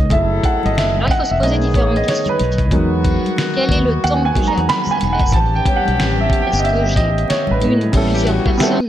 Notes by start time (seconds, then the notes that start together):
Already playing: C#2 A#3 C#4 D#4 D#5
0.10 F#1 F#3 A3 E4 G#4 A4 E5, kick, closed hi-hat, low conga
0.44 F#5, kick, closed hi-hat
0.63 G#1 D#5, closed hi-hat, high conga
0.75 F#1 E5, snare, closed hi-hat, muted conga
0.96 high conga
1.08 F#5, kick, closed hi-hat, low conga
1.31 E1 E5
1.40 B1 D#3 A3 B3 C#4 D#4 G#4 D#5, closed hi-hat, muted conga
1.74 A1 C#5, kick, closed hi-hat
1.96 D#5, closed hi-hat
2.06 C#5, snare, closed hi-hat, muted conga
2.26 B4, high conga, low conga
2.39 B1, closed hi-hat, high conga
2.58 kick, closed hi-hat
2.71 E2 D#3 F#3 G#3 B3 D#4 F#4 A#4, kick, closed hi-hat, muted conga, low conga
3.04 kick, closed hi-hat, muted conga
3.25 closed hi-hat, high conga
3.36 snare, closed hi-hat, muted conga
3.57 high conga
3.69 D#2, kick, closed hi-hat, muted conga, low conga
4.04 D#2 F#5, closed hi-hat
4.25 G#5
4.35 F#3 G#3 A#3 D#4, kick, closed hi-hat, muted conga
4.47 A#5
4.57 E2, closed hi-hat
4.69 B5, snare, closed hi-hat
4.87 G#5, high conga, low conga
5.00 E1, closed hi-hat, muted conga, high conga
5.13 F#5
5.20 kick, closed hi-hat
5.32 A1 E3 C#4 G4 A5, kick, closed hi-hat, muted conga, low conga
5.55 G5
5.65 G3 B3 C#4, kick, closed hi-hat, muted conga
5.76 F#5
5.86 B1, closed hi-hat, high conga
5.97 A1, snare, closed hi-hat, muted conga
6.18 E5, high conga
6.29 kick, closed hi-hat, low conga
6.42 G5
6.53 G1, closed hi-hat
6.59 D#5, muted conga
6.64 E5, closed hi-hat
6.96 A1 D#5, kick, closed hi-hat
7.18 closed hi-hat
7.28 C#5, muted fretless electric bass stroke, snare, closed hi-hat, muted conga
7.47 A1 B4, high conga, low conga
7.60 A2, closed hi-hat, muted conga, high conga
7.81 closed hi-hat
7.92 A1 G3 B3 C#4 E4, kick, closed hi-hat, crash, muted conga, low conga
7.97 A4
8.14 E3 C#4 G4
8.26 C#3 B3 F#4, closed hi-hat, muted conga
8.46 kick, high conga
8.57 G3 B3 C4 E4, snare, closed hi-hat
8.63 A4
8.67 C#4